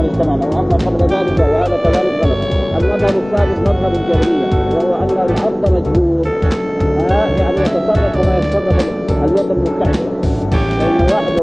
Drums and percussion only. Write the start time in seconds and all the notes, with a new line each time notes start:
0.14 closed hi-hat
0.23 closed hi-hat
0.42 closed hi-hat
0.52 closed hi-hat
0.71 kick, closed hi-hat
0.80 snare, clap, closed hi-hat
0.99 kick, closed hi-hat
1.09 closed hi-hat
1.28 closed hi-hat
1.37 kick, closed hi-hat
1.66 closed hi-hat
1.85 kick, closed hi-hat
1.94 snare, clap, closed hi-hat
2.23 kick, closed hi-hat
2.42 closed hi-hat
2.51 kick, closed hi-hat
2.80 kick, closed hi-hat
2.99 closed hi-hat
3.08 snare, clap, closed hi-hat
3.37 kick, closed hi-hat
3.56 closed hi-hat
3.66 kick, closed hi-hat
3.94 closed hi-hat
4.13 kick, closed hi-hat
4.23 snare, clap, closed hi-hat
4.52 kick, closed hi-hat
4.71 closed hi-hat
4.80 closed hi-hat
5.09 closed hi-hat
5.28 closed hi-hat
5.37 snare, clap, closed hi-hat
5.66 kick, closed hi-hat
5.85 closed hi-hat
5.95 kick, closed hi-hat
6.23 closed hi-hat
6.42 kick, closed hi-hat
6.51 snare, clap, closed hi-hat
6.80 kick, closed hi-hat
6.99 closed hi-hat
7.09 kick, closed hi-hat
7.37 kick, closed hi-hat
7.57 closed hi-hat
7.66 snare, clap, closed hi-hat
7.95 kick, closed hi-hat
8.13 closed hi-hat
8.23 kick, closed hi-hat, tambourine
8.42 snare
8.52 closed hi-hat, tambourine
8.71 kick, closed hi-hat
8.80 snare, clap, closed hi-hat, tambourine
9.09 kick, closed hi-hat, tambourine
9.28 closed hi-hat
9.37 closed hi-hat, tambourine
9.66 closed hi-hat
9.85 kick, closed hi-hat
9.94 snare, clap, closed hi-hat, tambourine
10.23 kick, open hi-hat, tambourine
10.42 closed hi-hat
10.52 kick, closed hi-hat, crash, tambourine
10.71 snare, closed hi-hat
10.80 closed hi-hat, tambourine
10.99 kick, closed hi-hat
11.09 snare, clap, closed hi-hat, tambourine
11.28 closed hi-hat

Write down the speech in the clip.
اجتمعنا. وأما قبل ذلك وهذا كذلك غلط. المذهب الثالث مذهب الجبرية وهو أن العبد مجبور آه يعني يتصرف كما يتصرف اليد المرتعشه فإن الواحد لو